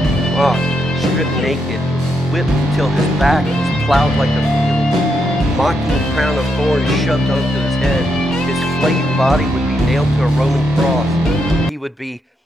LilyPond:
<<
  \new Staff \with { instrumentName = "Lead electric guitar" } { \time 4/4 \key d \minor \tempo 4 = 62 d''8 c''4 r2 c''8 | d''8 f''4 r8 c''4 d''4 | d''8 c''4 r2 c''8 | }
  \new Staff \with { instrumentName = "Distorted electric guitar" } { \clef bass \time 4/4 \key d \minor <f, c f>2~ <f, c f>8 <g, d g>8. <f, c f>8 <d, a,>16 | <d, a, d>4 <f, c f>8 <d, a, d>8 <c g c'>2 | <f, c f>4. <c g c'>8 <d, a, d>4 <e, b, e>8 <g, d>16 <e, b,>16 | }
  \new Staff \with { instrumentName = "Distorted electric guitar" } { \clef bass \time 4/4 \key d \minor <f, c f>2~ <f, c f>8 <g, d g>8. <f, c f>8 <d, a,>16 | <d, a, d>4 <f, c f>8 <d, a, d>8 <c g c'>2 | <f, c f>4. <c g c'>8 <d, a, d>4 <e, b, e>8 <g, d>16 <e, b,>16 | }
  \new Staff \with { instrumentName = "Picked electric bass" } { \clef bass \time 4/4 \key d \minor f,,2~ f,,8 g,,8. f,,8 d,,16 | d,,4 f,,8 d,,8 c,2 | f,,4. c,8 d,,4 e,,8 g,,16 e,,16 | }
  \new DrumStaff \with { instrumentName = "Drums" } \drummode { \time 4/4 <hho bd>8 hho8 <hho sn>8 hho8 hho8 <hho bd>8 <hho sn>16 bd16 hho8 | <cymc bd>8 hho8 <hho sn>8 <hho bd>8 <hho bd>8 hho8 <hho sn>8 hho8 | <hho bd>8 hho8 <hho sn>8 <hho bd>8 <hho bd>8 hho8 <hho sn>8 <hho bd>16 bd16 | }
>>